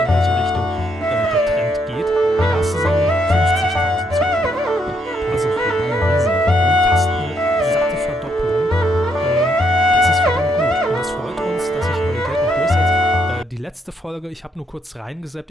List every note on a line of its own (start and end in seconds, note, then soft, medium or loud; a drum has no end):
0.00 1.69 D2 medium
0.00 0.63 D3 medium
0.09 2.22 A2 medium
0.09 0.74 F#5 medium
0.09 tabla tin loud
0.09 tabla ge medium
0.55 tabla na medium
0.55 tabla ge medium
0.63 1.16 D3 medium
0.78 tabla ge medium
1.01 1.27 E5 medium
1.01 tabla te medium
1.13 2.77 D3 medium
1.13 tabla te medium
1.24 1.71 D5 medium
1.24 tabla ke soft
1.35 tabla te medium
1.47 tabla na medium
1.70 3.85 D2 medium
1.93 2.43 A4 medium
1.93 tabla na medium
2.16 tabla na medium
2.23 4.36 A2 medium
2.39 2.54 B4 medium
2.39 tabla na medium
2.39 tabla ge medium
2.53 2.74 A4 medium
2.61 tabla ge medium
2.75 3.30 D3 medium
2.75 2.88 B4 medium
2.85 3.10 D5 medium
2.85 tabla na medium
2.85 tabla ge medium
3.07 3.33 E5 medium
3.07 tabla ge soft
3.30 4.91 D3 medium
3.30 3.99 F#5 loud
3.30 tabla tin loud
3.30 tabla ge medium
3.75 tabla na medium
3.75 tabla ge medium
3.85 5.96 D2 medium
3.98 tabla te medium
4.10 4.23 D5 medium
4.10 tabla ge medium
4.21 4.34 F#5 medium
4.21 tabla te medium
4.33 4.45 E5 medium
4.33 tabla te medium
4.37 6.49 A2 medium
4.44 4.54 B4 medium
4.44 tabla ke medium
4.54 4.67 D5 medium
4.54 tabla te medium
4.66 4.79 A4 medium
4.66 tabla na medium
4.77 4.89 F#4 medium
4.91 5.42 D3 medium
5.05 5.15 B4 medium
5.12 5.59 A4 medium
5.12 tabla te medium
5.23 tabla te medium
5.34 tabla ke medium
5.42 7.02 D3 medium
5.42 tabla te medium
5.56 5.71 B4 medium
5.56 tabla te medium
5.68 5.90 A4 medium
5.68 tabla te medium
5.79 tabla ke medium
5.89 6.05 B4 medium
5.89 5.93 D5 medium
5.89 tabla te medium
5.96 8.06 D2 medium
6.02 6.28 D5 medium
6.02 tabla na medium
6.02 tabla ge medium
6.25 6.50 E5 medium
6.25 tabla te medium
6.47 8.59 A2 medium
6.47 7.15 F#5 medium
6.47 tabla tin loud
6.47 tabla ge medium
6.92 tabla na medium
6.92 tabla ge medium
7.02 7.54 D3 medium
7.15 tabla ge soft
7.37 7.61 E5 medium
7.37 tabla te medium
7.48 tabla te medium
7.54 9.10 D3 medium
7.60 8.05 D5 loud
7.60 tabla ke medium
7.71 tabla te medium
7.82 tabla na medium
8.06 10.14 D2 medium
8.27 8.73 A4 medium
8.27 tabla te medium
8.38 tabla te medium
8.49 tabla ke medium
8.59 10.66 A2 medium
8.59 tabla te medium
8.71 8.83 B4 medium
8.71 tabla na medium
8.71 tabla ge medium
8.82 9.06 A4 medium
8.94 tabla ge soft
9.04 9.14 B4 medium
9.10 9.62 D3 medium
9.14 9.39 D5 medium
9.14 tabla na medium
9.37 9.60 E5 medium
9.59 11.17 D3 medium
9.59 10.27 F#5 loud
9.59 tabla tin loud
9.59 tabla ge medium
10.05 tabla na medium
10.05 tabla ge medium
10.15 12.20 D2 medium
10.26 10.39 B4 medium
10.26 tabla ge medium
10.37 10.61 D5 medium
10.49 tabla te medium
10.60 10.73 E5 medium
10.60 tabla te medium
10.66 12.71 A2 medium
10.71 10.85 F#5 medium
10.71 tabla ke medium
10.83 10.96 A4 medium
10.83 tabla te medium
10.94 11.05 B4 medium
10.94 tabla na medium
11.16 11.69 D3 medium
11.16 tabla na medium
11.37 11.83 A4 medium
11.37 tabla na medium
11.59 tabla na medium
11.69 13.23 D3 medium
11.81 11.94 B4 medium
11.81 tabla na medium
11.81 tabla ge medium
11.93 12.14 A4 medium
12.03 tabla ge medium
12.15 12.27 B4 medium
12.20 13.43 D2 medium
12.25 12.50 D5 medium
12.25 tabla na medium
12.48 12.72 E5 medium
12.70 13.43 A2 medium
12.70 13.36 F#5 loud
12.70 tabla tin medium
12.70 tabla ge medium
13.14 tabla na medium
13.14 tabla ge medium
13.23 13.43 D3 medium
13.36 tabla te medium